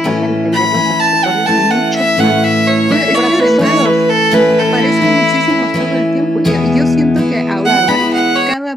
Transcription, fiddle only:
0.53 1.02 B5 loud
1.00 1.26 A5 medium
1.24 1.48 F#5 medium
1.46 1.73 A5 medium
1.71 1.94 F#5 medium
1.96 2.21 E5 medium
2.20 2.46 F#5 medium
2.44 2.69 E5 medium
2.67 2.93 C#5 medium
2.92 3.16 E5 medium
3.15 3.41 C#5 medium
3.40 3.61 B4 medium
3.63 3.87 C#5 medium
3.86 4.11 B4 medium
4.09 4.35 A4 loud
4.34 4.60 B4 loud
4.59 4.83 A4 medium
4.81 5.99 E4 loud
7.65 7.90 F#5 loud
7.89 8.11 B5 medium
8.13 8.37 F#5 medium
8.36 8.54 C#5 loud

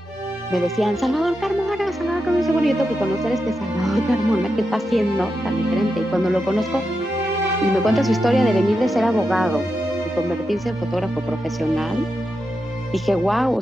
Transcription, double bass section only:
0.08 0.93 A#1 soft
0.97 1.85 D2 medium
1.85 3.60 D#2 medium
3.60 6.98 E2 medium
7.01 7.84 F2 medium
7.85 8.68 A2 medium
8.70 9.55 G2 medium
9.57 10.50 F2 medium
10.50 13.57 A#1 medium

